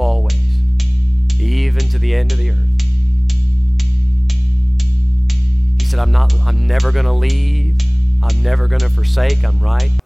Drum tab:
HH |-x-x-x-x|-x-x-x-x|-x-x-x-x|-x-x-x-x|

HH |-x-x-x-x|